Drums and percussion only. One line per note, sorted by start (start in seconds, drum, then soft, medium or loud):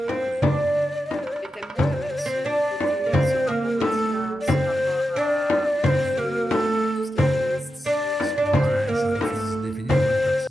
0.08 darbuka tek medium
0.08 frame drum medium
0.25 darbuka ka soft
0.42 darbuka dum medium
0.42 frame drum medium
0.60 darbuka ka soft
1.11 darbuka tek soft
1.11 frame drum medium
1.19 darbuka ka medium
1.27 darbuka tek medium
1.36 darbuka ka medium
1.45 darbuka tek medium
1.54 darbuka ka medium
1.63 darbuka tek medium
1.70 darbuka ka medium
1.78 darbuka dum medium
1.78 frame drum medium
2.80 frame drum medium
3.13 darbuka dum medium
3.13 frame drum medium
3.81 darbuka tek medium
3.81 frame drum medium
3.99 darbuka ka soft
4.15 darbuka ka soft
4.49 frame drum medium
4.49 darbuka dum medium
5.50 darbuka tek medium
5.50 frame drum medium
5.67 darbuka ka soft
5.84 frame drum medium
5.84 darbuka dum medium
6.51 darbuka tek medium
6.51 frame drum medium
6.68 darbuka ka soft
6.85 darbuka ka soft
7.18 frame drum medium
7.18 darbuka dum loud
8.20 darbuka tek medium
8.20 frame drum medium
8.37 darbuka ka soft
8.53 frame drum medium
8.53 darbuka dum medium
9.21 darbuka tek medium
9.21 frame drum medium
9.38 darbuka ka soft
9.56 darbuka ka soft
9.89 darbuka dum medium
9.89 frame drum medium
10.07 darbuka ka soft
10.23 darbuka ka soft